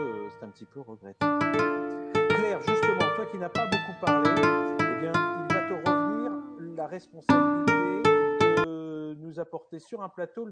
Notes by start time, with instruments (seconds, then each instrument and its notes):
Already playing: koto A#4 D5 E5
1.21 koto D4
1.41 koto E4
1.54 koto A4
1.59 koto F4
2.15 koto A4
2.30 koto A#4
2.67 koto A4
2.83 koto A#4
3.00 koto D5
3.55 koto E5
3.72 koto A5
4.07 koto D4
4.25 koto E4
4.37 koto A4
4.43 koto F4
4.79 koto E4
5.14 koto F4
5.50 koto E4
5.86 koto D4
6.56 koto A#3
7.29 koto D4, taiko rim, taiko high
7.67 koto A#4, taiko high
8.05 koto A4
8.40 koto A4
8.57 koto F4